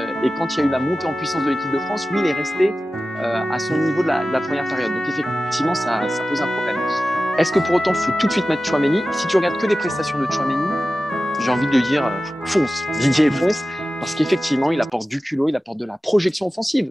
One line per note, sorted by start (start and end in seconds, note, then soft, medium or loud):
0.00 0.52 C#2 soft
0.00 0.15 A3 soft
0.00 0.59 C#4 soft
0.00 0.15 E4 soft
0.00 0.54 A4 soft
0.15 0.53 A3 soft
0.15 0.53 E4 soft
0.55 2.90 F#2 soft
0.55 2.15 A4 soft
0.98 1.33 F#3 soft
0.98 1.33 F#4 soft
1.37 1.72 C#4 soft
1.37 1.72 F#4 soft
1.76 2.11 F#3 soft
1.76 2.11 F#4 soft
2.14 2.50 C#4 soft
2.14 2.50 F#4 soft
2.14 2.66 G#4 medium
2.54 2.90 F#3 soft
2.54 2.90 F#4 soft
2.92 5.21 A2 soft
2.92 4.06 F#4 soft
3.33 3.68 F#3 soft
3.33 3.68 F#4 soft
3.72 4.06 C#4 soft
3.72 4.07 F#4 soft
4.10 4.45 F#3 soft
4.10 4.47 E4 soft
4.10 4.45 F#4 soft
4.48 4.83 C#4 soft
4.48 5.25 F#4 medium
4.48 4.83 F#4 soft
4.87 5.21 F#3 soft
4.87 5.21 F#4 soft
5.24 7.49 B2 soft
5.24 6.02 A4 medium
5.62 5.96 F#3 soft
5.62 5.97 D#4 soft
6.00 6.35 B3 soft
6.00 6.35 D#4 soft
6.00 6.78 B4 medium
6.38 6.72 F#3 soft
6.38 6.72 D#4 soft
6.76 7.11 B3 soft
6.76 7.11 D#4 soft
6.76 7.36 C#5 medium
7.14 7.48 F#3 soft
7.14 7.49 D#4 soft
7.34 7.51 D#5 medium
7.52 9.83 E2 soft
7.52 8.29 E5 medium
7.90 8.24 G#3 soft
7.90 8.25 E4 soft
8.27 8.63 B3 soft
8.27 8.63 E4 soft
8.27 9.08 B4 medium
8.67 9.03 G#3 soft
8.67 9.03 E4 soft
9.07 9.43 B3 soft
9.07 9.43 E4 soft
9.07 9.70 C#5 medium
9.48 9.84 G#3 soft
9.48 9.84 E4 soft
9.68 9.87 B4 medium
9.87 11.49 D2 soft
9.87 11.12 D5 medium
10.29 10.66 G#3 soft
10.29 10.66 E4 soft
10.70 11.07 B3 soft
10.70 11.07 E4 soft
11.10 11.49 G#3 soft
11.10 11.50 E4 soft
11.10 11.54 C#5 medium
11.53 12.38 C#2 soft
11.53 11.98 B4 medium
11.96 12.38 E3 soft
11.96 12.38 E4 soft
11.96 12.27 A4 soft
12.40 14.90 E2 soft
12.40 14.65 G#4 soft
12.88 13.29 E3 soft
12.88 13.29 E4 soft
13.33 13.74 B3 soft
13.33 13.74 E4 soft
13.79 14.20 E3 soft
13.79 14.20 E4 soft
14.24 14.66 B3 soft
14.24 14.66 E4 soft
14.70 14.90 E3 soft
14.70 14.90 E4 soft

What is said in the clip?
et quand il y a eu la montée en puissance de l'équipe de France, lui, il est resté à son hmm. niveau de la, de la, première période. Donc effectivement, effectivement, ça, pose un problème. Est-ce que pour autant, il faut tout de suite mettre Chouameni? Si tu regardes que les prestations de Chouameni, j'ai envie de dire euh, fonce, Didier mm. fonce, parce qu'effectivement, il apporte du culot, il apporte de la projection offensive.